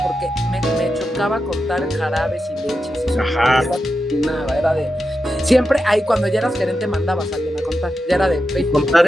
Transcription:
Already playing: C#2
0.02 G#5
0.36 A#1, hi-hat pedal, ride
0.62 A#2 E3 D#4 G#4 B4 C#5 E5, snare, ride
0.74 B1, hi-hat pedal
0.79 D#5
1.00 muted upright bass stroke, snare, ride
1.14 C#2 C#3 F#3 B3 E4 G#4 A#4, ride
1.52 D#2 G#4, hi-hat pedal, ride
1.77 D#3 G#3 C#4 F#4 A#4, ride
1.90 G#2 B4, hi-hat pedal, ride
2.08 D5
2.16 D#5, kick, ride
2.28 F#2
2.55 snare
2.66 E2 D#3 G#3 C#4 F#4 B4, hi-hat pedal, ride
2.94 B4, kick, ride
3.06 D#2 D#3 G#3 C#4 F#4 B4, ride
3.43 C#2 C#3 F#3 B3 E4 G#4 A#4, ride
3.70 G#4, muted upright bass stroke, snare
3.83 B1 G#4, hi-hat pedal, ride
4.10 A#4, ride
4.22 G#1 C#3 F#3 B3 E4 A#4 B4, hi-hat pedal, ride
4.48 D#5, kick, ride
4.59 F#1
4.98 C#2, ride
5.24 A#3 D#4 E4 G#4 C#5
5.38 D#2, hi-hat pedal, ride
5.65 D#5, ride
5.76 F#2, ride
6.06 C#5
6.15 A2, hi-hat pedal, ride
6.41 D#3 G#3 C#4 F#4 B4, ride
6.45 B4
6.54 G#2 B4, hi-hat pedal, ride
6.81 G#4, ride
6.93 F#2, ride
7.19 snare
7.32 E2 A#4, hi-hat pedal, ride
7.58 B4, ride
7.70 D#2, hi-hat pedal, ride
7.96 muted upright bass stroke, ride
8.10 C#2 D#3 G#3 C#4 F#4 G#4 B4, ride
8.49 A#1 G#4, hi-hat pedal, ride
8.74 G#4, snare, ride
8.87 B1 C#3 F#3 B3 E4 G#4 A#4, hi-hat pedal, ride

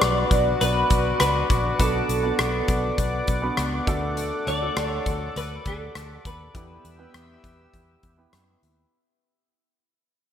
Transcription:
Already playing: F#3 B3 D4 F#4 B4 D5 F#5 D6
0.01 B1, cross-stick, closed hi-hat
0.31 B1, kick, closed hi-hat
0.61 B1 B4, closed hi-hat
0.90 B1, kick, closed hi-hat
1.20 C#2 B4, cross-stick, closed hi-hat
1.50 A#1, kick, closed hi-hat
1.79 B1 B3 D4 F#4 A4 B4, kick, closed hi-hat
2.09 B1, closed hi-hat
2.23 B3 D4 F#4 B4
2.39 B1, cross-stick, closed hi-hat
2.68 B1, kick, closed hi-hat
2.98 B1, kick, closed hi-hat
3.27 B1, kick, closed hi-hat
3.42 B3 D4 F#4 B4
3.57 C#2, cross-stick, closed hi-hat
3.87 D2 A3 D4 F#4 A4, kick, closed hi-hat
4.17 closed hi-hat
4.46 D2 A3 D4 F#4 A4 D5, closed hi-hat
4.61 A3 D4 F#4 A4
4.77 D2, cross-stick, closed hi-hat
4.87 C#5
5.06 D2, kick, closed hi-hat
5.36 D2 B4, closed hi-hat
5.65 D2 A4, kick, closed hi-hat
5.95 D2, cross-stick, closed hi-hat
6.25 D#2 B4, kick, closed hi-hat
6.54 E2 G3 B3 E4 G4 B4 E5 G5 E6, kick, closed hi-hat
6.84 E2, closed hi-hat
6.99 B3 E4 G4 B4
7.14 E2, cross-stick, closed hi-hat
7.44 E2, kick, closed hi-hat
7.74 E2, kick, closed hi-hat
8.03 E2, kick, closed hi-hat
8.17 B3 E4 G4 B4
8.33 F#2, cross-stick, closed hi-hat
8.63 D#2, closed hi-hat

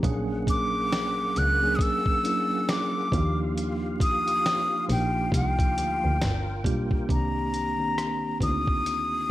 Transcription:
0.03 A#1 F#3 A#3 C#4 D4 G#4 F#5, kick, closed hi-hat
0.47 D6, kick, closed hi-hat
0.93 snare, closed hi-hat
1.36 C#2 F#6, closed hi-hat
1.61 F#3 A#3 C#4 D4 G#4
1.76 D#6, kick
1.81 E6, closed hi-hat
2.06 kick
2.23 F#3 A#3 C#4 D4 E4, closed hi-hat
2.69 D6, snare, closed hi-hat
3.11 D#2 F3 A#3 D4 D#4 F4 F#4 G4 F5, kick, closed hi-hat
3.20 G4
3.57 closed hi-hat
4.00 D#6, kick, closed hi-hat
4.28 closed hi-hat
4.46 snare, closed hi-hat
4.88 A#1 F3 A#3 D4 D#4 G4, open hi-hat
4.92 G5
5.32 C2, kick, closed hi-hat
5.36 G5
5.59 kick, closed hi-hat
5.78 D2, closed hi-hat
6.04 D2
6.21 G1 F4 A#4 G5, snare, closed hi-hat
6.64 B1 G3 A#3 D4 F4 G4, kick, closed hi-hat
6.91 kick
7.08 C2 D#3 A#3 C4 D4 G4 A#5, kick, closed hi-hat
7.54 closed hi-hat
7.78 D#3 A#3 C4 D4 G4
7.98 cross-stick, closed hi-hat
8.40 D2 A#3 C4 D4 D#4 F4 D#6, kick, closed hi-hat
8.67 kick
8.86 closed hi-hat

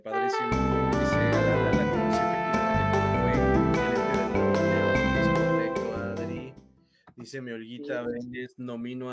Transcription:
0.12 G4
0.33 A4
0.52 C2, high bongo, high conga, claves, maracas
0.71 G3 G4 A4, high bongo, high conga
0.93 D4 D5, high bongo, high conga, maracas
1.12 A1 G3 G4 A4, claves, maracas
1.32 E3 C4 E4 C5 E5, high bongo, high conga, maracas
1.52 G3 B3 G4 A4 B4, high bongo, high conga
1.73 D2, high bongo, low bongo, high conga, claves, maracas
1.92 F3 A3 F4 A4 F5, high bongo, high conga, maracas
2.12 F3 F4 F5, high bongo, high conga, maracas
2.33 high bongo, high conga
2.53 A3 A4 C5, high bongo, high conga, claves, maracas
2.74 G1, high conga, maracas
2.93 G3 G4 G5, high bongo, high conga, maracas
3.14 B1 B3 B4 D5, high bongo, high conga, claves
3.34 C2 G3 G4, high bongo, low bongo, high conga, maracas
3.54 E3 A3 E4 A4 E5, high bongo, high conga, maracas
3.74 B4, high bongo, high conga, claves, maracas
3.78 B3
3.94 G3 A3 G4 A4, high bongo, high conga, maracas
4.14 high bongo, high conga, maracas
4.28 B3 B4
4.34 G2 G3 C4 G4 A4 C5, claves, maracas
4.55 E3 E4 E5, high bongo, high conga, maracas
4.75 G3 G4 A4, high bongo, high conga
4.95 C2, high bongo, low bongo, high conga, claves, maracas
5.15 E3 E4 E5, high bongo, high conga, maracas
5.35 E3 E4 E5, high bongo, high conga, maracas
5.56 high bongo, high conga
5.75 G3 G4 A4, high bongo, high conga, claves, maracas
5.96 G2, high conga, maracas
6.17 E3 E4 E5, high bongo, high conga, maracas
6.36 D2 G3 G4 A4, high bongo, high conga, claves
6.57 C2, high bongo, low bongo, high conga, maracas
6.77 E3 E4 E5, high bongo, low conga, maracas

